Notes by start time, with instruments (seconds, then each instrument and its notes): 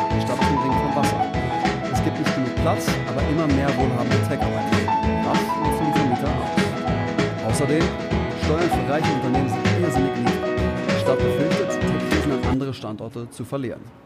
Already playing: steel-string acoustic guitar E4, upright piano A5
0.00 steel-string acoustic guitar G#3 B3
0.10 steel-string acoustic guitar A2 E3 A3 C#4 E4, upright bass A2, kick, snare
0.28 steel-string acoustic guitar A3 C#4 E4, snare
0.35 upright piano A5, snare
0.40 upright bass E2, steel-string acoustic guitar E3 A3 C#4 E4, snare, hi-hat pedal
0.57 steel-string acoustic guitar C#4 E4, upright piano B5, snare
0.61 steel-string acoustic guitar A3
0.69 upright bass C#2, steel-string acoustic guitar A2 E3 A3 C#4 E4, upright piano A5, kick, snare
0.88 steel-string acoustic guitar A3 C#4 E4, upright piano G#5, muted upright bass stroke, snare
1.00 upright bass A1, steel-string acoustic guitar E3 A3 C#4, upright piano G#5, snare, hi-hat pedal
1.04 steel-string acoustic guitar E4
1.19 steel-string acoustic guitar A3 C#4 E4, upright piano F#5, snare
1.33 upright bass E1, steel-string acoustic guitar E2 B2 E3 G#3 B3 E4, kick, snare
1.51 steel-string acoustic guitar E3 G#3 B3 E4, upright piano G#5, snare
1.59 snare
1.63 upright bass B1, steel-string acoustic guitar E3 G#3 B3 E4, upright piano F#5, snare, hi-hat pedal
1.81 steel-string acoustic guitar G#3 B3 E4, upright piano E5, muted upright bass stroke, snare
1.85 steel-string acoustic guitar E3
1.93 upright bass G#1, steel-string acoustic guitar E2 B2 E3 G#3 B3, upright piano F#5, kick, snare
1.97 steel-string acoustic guitar E4
2.13 steel-string acoustic guitar E3 G#3 B3 E4, muted upright bass stroke, snare
2.24 upright bass A1, steel-string acoustic guitar E3 G#3 B3 E4, upright piano E5, snare, hi-hat pedal
2.44 steel-string acoustic guitar E3 G#3 B3 E4, muted upright bass stroke, snare
2.57 upright bass G#1, steel-string acoustic guitar E2 B2 E3 G#3 B3 E4, kick, snare
2.75 steel-string acoustic guitar E3 G#3 B3 E4, muted upright bass stroke, snare
2.88 upright bass B1, steel-string acoustic guitar E3 G#3 B3 E4, snare, hi-hat pedal
3.06 steel-string acoustic guitar E3 G#3 B3 E4, muted upright bass stroke, snare
3.18 upright bass D#2, steel-string acoustic guitar E2 B2 E3 G#3 B3 E4, kick, snare
3.36 steel-string acoustic guitar E3 G#3 B3 E4, muted upright bass stroke, snare
3.48 upright bass E2, steel-string acoustic guitar E3 G#3 B3 E4, snare, hi-hat pedal
3.67 steel-string acoustic guitar E3 G#3 B3 E4, muted upright bass stroke, snare
3.78 steel-string acoustic guitar A2 E3 A3 C#4 E4, upright bass A2, upright piano F#5, kick, snare
3.98 steel-string acoustic guitar A3 C#4 E4, snare
4.05 snare
4.10 upright bass G#2, steel-string acoustic guitar E3 A3 C#4 E4, upright piano E5, snare, hi-hat pedal
4.29 steel-string acoustic guitar A3 C#4 E4, snare
4.39 steel-string acoustic guitar A2 E3 A3 C#4 E4, upright bass A2, upright piano F#5, kick, snare
4.58 steel-string acoustic guitar C#4 E4, upright piano G#5, muted upright bass stroke, snare
4.62 steel-string acoustic guitar A3
4.66 snare
4.72 upright bass F#2, steel-string acoustic guitar E3 A3 C#4 E4, snare, hi-hat pedal
4.88 steel-string acoustic guitar C#4 E4, upright piano A5, muted upright bass stroke, snare
4.92 steel-string acoustic guitar A3
5.03 upright bass E2, steel-string acoustic guitar A2 E3 A3 C#4 E4, kick, snare
5.21 steel-string acoustic guitar A3 C#4 E4, snare
5.28 upright piano A5, snare
5.33 upright bass B1, steel-string acoustic guitar E3 A3 C#4 E4, snare, hi-hat pedal
5.49 steel-string acoustic guitar E4, upright piano B5, muted upright bass stroke, snare
5.53 steel-string acoustic guitar A3 C#4
5.62 upright bass C#2, steel-string acoustic guitar A2 E3 A3 C#4, upright piano A5, kick, snare
5.66 steel-string acoustic guitar E4
5.81 steel-string acoustic guitar C#4 E4, upright piano G#5, muted upright bass stroke, snare
5.85 steel-string acoustic guitar A3
5.93 upright bass A1, steel-string acoustic guitar E3 A3 C#4 E4, upright piano G#5, snare, hi-hat pedal
6.11 steel-string acoustic guitar A3 C#4 E4, upright piano F#5, snare
6.25 upright bass E1, steel-string acoustic guitar E2 B2 E3 G#3 B3 E4, kick, snare
6.42 steel-string acoustic guitar E3 G#3 B3 E4, upright piano G#5, muted upright bass stroke, snare
6.51 snare
6.56 upright bass F#1, steel-string acoustic guitar E3 G#3 B3 E4, snare, hi-hat pedal
6.73 steel-string acoustic guitar E3 G#3 B3 E4, upright piano E5, muted upright bass stroke, snare
6.85 upright bass G#1, steel-string acoustic guitar E2 B2 E3 G#3 B3 E4, upright piano F#5, kick, snare
7.06 steel-string acoustic guitar E3 G#3 B3 E4, snare
7.17 upright bass A1, steel-string acoustic guitar E3 G#3 B3 E4, upright piano E5, snare, hi-hat pedal
7.36 steel-string acoustic guitar E3 G#3 B3 E4, snare
7.49 upright bass B1, steel-string acoustic guitar E2 B2 E3 G#3 B3 E4, kick, snare
7.67 steel-string acoustic guitar E3 G#3 B3 E4, snare
7.80 upright bass C#2, steel-string acoustic guitar E3 G#3 B3 E4, snare, hi-hat pedal
7.98 steel-string acoustic guitar E3 G#3 B3 E4, snare
8.11 upright bass D#2, steel-string acoustic guitar E2 B2 E3 G#3 B3 E4, kick, snare
8.30 steel-string acoustic guitar E3 G#3 B3 E4, snare
8.36 snare
8.41 upright bass E2, steel-string acoustic guitar E3 G#3 B3 E4, snare, hi-hat pedal
8.60 steel-string acoustic guitar E3 G#3 B3 E4, snare
8.71 steel-string acoustic guitar B2 F#3 B3 D#4 F#4, upright bass B2, upright piano F#5, kick, snare
8.91 steel-string acoustic guitar B3 D#4 F#4, muted upright bass stroke, snare
8.98 snare
9.02 upright bass A#2, steel-string acoustic guitar F#3 B3 D#4 F#4, upright piano G#5, snare, hi-hat pedal
9.22 steel-string acoustic guitar B3 D#4 F#4, snare
9.33 upright bass A2, steel-string acoustic guitar B2 F#3 B3 D#4 F#4, upright piano F#5, kick, snare
9.52 steel-string acoustic guitar B3 D#4 F#4, upright piano F#5, snare
9.59 snare
9.65 upright bass G#2, steel-string acoustic guitar F#3 B3 D#4 F#4, snare, hi-hat pedal
9.82 steel-string acoustic guitar B3 D#4 F#4, upright piano D#5, snare
9.94 upright bass F#2, steel-string acoustic guitar B2 F#3 B3 D#4 F#4, upright piano F#5, kick, snare
10.14 steel-string acoustic guitar B3 D#4 F#4, snare
10.25 upright bass E2, steel-string acoustic guitar F#3 B3 D#4 F#4, upright piano F#5, snare, hi-hat pedal
10.43 steel-string acoustic guitar D#4 F#4, upright piano D#5, snare
10.47 steel-string acoustic guitar B3
10.57 upright bass D#2, steel-string acoustic guitar B2 F#3 B3 D#4 F#4, kick, snare
10.76 steel-string acoustic guitar B3 D#4 F#4, muted upright bass stroke, snare
10.83 snare
10.87 upright bass G#1, steel-string acoustic guitar F#3 B3 D#4 F#4, upright piano C#5, snare, hi-hat pedal
11.06 steel-string acoustic guitar B3 D#4 F#4, upright piano B4, snare
11.18 upright bass F#1, steel-string acoustic guitar B2 F#3 B3 D#4 F#4, kick, snare
11.37 steel-string acoustic guitar B3 D#4 F#4, upright piano C#5, muted upright bass stroke, snare
11.45 snare
11.50 upright bass A1, steel-string acoustic guitar F#3 B3 D#4 F#4, snare, hi-hat pedal
11.68 steel-string acoustic guitar B3 D#4 F#4, upright piano D#5, muted upright bass stroke, snare
11.81 upright bass B1, steel-string acoustic guitar B2 F#3 B3 D#4 F#4, kick, snare
11.99 steel-string acoustic guitar B3 D#4 F#4, snare
12.06 snare
12.11 upright bass D#2, steel-string acoustic guitar F#3 B3 D#4 F#4, snare, hi-hat pedal
12.30 steel-string acoustic guitar B3 D#4 F#4, muted upright bass stroke, snare
12.43 steel-string acoustic guitar E2 B2 E3 B3 E4 G#4, upright bass E2, kick, snare